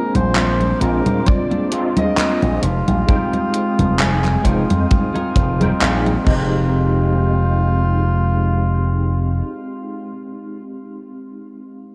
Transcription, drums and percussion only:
0.15 closed hi-hat, high conga
0.35 clap, closed hi-hat, high conga
0.61 closed hi-hat, high conga
0.81 closed hi-hat
1.06 closed hi-hat, high conga
1.26 kick, closed hi-hat, high conga
1.51 closed hi-hat, high conga
1.72 closed hi-hat
1.97 closed hi-hat, high conga
2.18 clap, closed hi-hat, high conga
2.42 closed hi-hat, high conga
2.63 closed hi-hat
2.88 closed hi-hat, high conga
3.09 kick, closed hi-hat, high conga
3.33 closed hi-hat, high conga
3.54 closed hi-hat
3.79 closed hi-hat, high conga
3.99 clap, closed hi-hat, high conga
4.24 clap, closed hi-hat, high conga
4.45 kick, closed hi-hat
4.70 closed hi-hat, high conga
4.91 kick, closed hi-hat, high conga
5.15 closed hi-hat, high conga
5.36 kick, closed hi-hat
5.61 closed hi-hat, high conga
5.81 clap, closed hi-hat, high conga
6.06 closed hi-hat, high conga
6.27 kick, crash

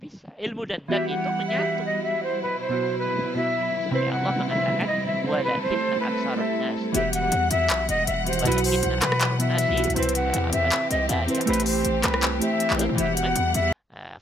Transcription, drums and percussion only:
6.94 closed hi-hat
7.13 closed hi-hat
7.32 closed hi-hat
7.51 closed hi-hat
7.70 clap, closed hi-hat
7.89 closed hi-hat
8.07 closed hi-hat
8.27 closed hi-hat
8.33 closed hi-hat
8.39 closed hi-hat
8.45 closed hi-hat
8.52 closed hi-hat
8.58 closed hi-hat
8.64 open hi-hat
8.83 closed hi-hat
9.02 cross-stick, clap, closed hi-hat
9.12 cross-stick
9.21 clap, closed hi-hat
9.40 closed hi-hat
9.58 closed hi-hat
9.77 closed hi-hat
9.84 closed hi-hat
9.90 closed hi-hat
9.96 closed hi-hat
10.03 closed hi-hat
10.09 closed hi-hat
10.15 closed hi-hat
10.34 closed hi-hat
10.53 closed hi-hat
10.72 clap, closed hi-hat
10.91 closed hi-hat
11.09 closed hi-hat
11.28 closed hi-hat
11.35 closed hi-hat
11.41 closed hi-hat
11.47 closed hi-hat
11.53 closed hi-hat
11.60 closed hi-hat
11.66 open hi-hat
11.85 closed hi-hat
12.03 cross-stick, clap, closed hi-hat
12.14 cross-stick
12.23 clap, closed hi-hat
12.42 closed hi-hat
12.60 closed hi-hat
12.70 clap
12.79 closed hi-hat
12.98 closed hi-hat
13.17 closed hi-hat
13.36 closed hi-hat
13.54 closed hi-hat

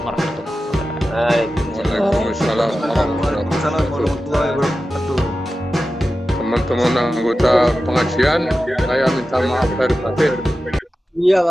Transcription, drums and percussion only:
0.18 snare, closed hi-hat
0.46 open hi-hat
0.74 kick, closed hi-hat
1.01 kick, closed hi-hat
1.29 snare, closed hi-hat
1.57 kick, closed hi-hat
1.85 kick, closed hi-hat
2.12 kick, closed hi-hat
2.40 snare, closed hi-hat
2.68 open hi-hat
2.95 kick, closed hi-hat
3.23 kick, closed hi-hat
3.51 snare, closed hi-hat
3.78 kick, closed hi-hat
4.06 kick, closed hi-hat
4.34 kick, closed hi-hat
4.62 snare, closed hi-hat
4.90 open hi-hat
5.18 kick, closed hi-hat
5.45 closed hi-hat
5.73 snare, closed hi-hat
6.01 kick, closed hi-hat
6.29 kick, closed hi-hat
6.56 kick, closed hi-hat
6.84 snare, closed hi-hat
7.12 closed hi-hat
7.40 kick, closed hi-hat
7.67 kick, closed hi-hat
7.95 snare, closed hi-hat
8.23 kick, closed hi-hat
8.50 kick, closed hi-hat
8.79 kick, closed hi-hat
9.06 snare, closed hi-hat
9.34 open hi-hat
9.62 kick, closed hi-hat
9.89 kick, closed hi-hat
10.18 snare, closed hi-hat
10.45 kick, closed hi-hat
10.73 kick, closed hi-hat

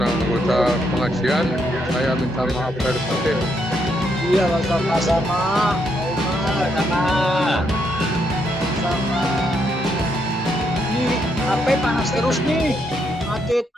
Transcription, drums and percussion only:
0.06 snare, crash
0.21 kick
0.36 crash
0.66 snare, crash
0.82 kick
0.97 kick, crash
1.27 snare, crash
1.43 kick
1.58 kick, crash
1.89 snare, crash
2.04 kick
2.19 kick, crash
2.49 kick, crash
2.80 kick, crash
2.96 crash
3.10 snare, crash
3.26 kick, crash
3.41 kick, crash
3.57 crash
3.72 snare, crash
3.87 kick, crash
4.02 kick, crash
4.17 crash
4.33 snare, crash
4.48 kick, crash
4.64 kick, crash
4.79 crash
4.94 snare, crash
5.09 kick, crash
5.25 crash
5.41 crash
5.55 snare, crash
5.71 kick, crash
5.86 kick, crash
6.02 crash
6.17 snare, crash
6.32 kick, crash
6.47 kick, crash
6.63 crash
6.78 snare, crash
6.93 kick, crash
7.08 kick, crash
7.24 crash
7.40 snare
7.54 floor tom
7.69 kick, crash
7.85 crash
8.00 snare, crash
8.15 kick, crash
8.30 kick, crash
8.46 crash
8.61 snare, crash
8.76 kick, crash
8.91 kick, crash
9.07 crash
9.22 snare, crash
9.38 kick, crash
9.53 kick, crash
9.69 crash
9.84 snare, crash
9.99 kick, crash
10.14 crash
10.30 crash
10.45 snare, crash
10.61 kick, crash
10.76 kick, crash
10.91 crash
11.07 snare, crash
11.22 kick, crash
11.37 kick, crash
11.53 crash
11.68 snare, crash
11.83 kick, crash
11.98 kick, snare
12.15 snare
12.31 snare
12.46 snare
12.60 kick, crash
12.91 snare, open hi-hat
13.21 kick, open hi-hat
13.36 kick

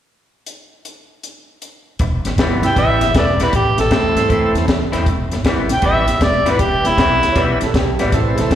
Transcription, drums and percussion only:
0.46 closed hi-hat
0.85 closed hi-hat
1.23 closed hi-hat
1.62 closed hi-hat
1.99 kick, closed hi-hat
2.25 snare, closed hi-hat
2.38 kick, snare, closed hi-hat
2.63 snare, closed hi-hat
2.76 kick, snare, closed hi-hat
3.01 snare, closed hi-hat
3.15 kick, snare, closed hi-hat
3.40 snare, closed hi-hat
3.53 kick, closed hi-hat
3.78 snare, closed hi-hat
3.91 kick, snare, closed hi-hat
4.17 snare, closed hi-hat
4.30 kick, closed hi-hat
4.55 snare, closed hi-hat
4.68 kick, snare, closed hi-hat
4.93 snare, closed hi-hat
5.06 kick, closed hi-hat
5.31 snare, closed hi-hat
5.45 kick, snare, closed hi-hat
5.69 snare, closed hi-hat
5.82 kick, closed hi-hat
6.08 snare, closed hi-hat
6.21 kick, snare, closed hi-hat
6.46 snare, closed hi-hat
6.59 kick, closed hi-hat
6.85 snare, closed hi-hat
6.98 kick, snare, closed hi-hat
7.23 snare, closed hi-hat
7.36 kick, snare, closed hi-hat
7.61 snare, closed hi-hat
7.74 kick, snare, closed hi-hat
7.99 snare, closed hi-hat
8.12 kick, snare, closed hi-hat
8.38 snare, closed hi-hat
8.51 kick, closed hi-hat

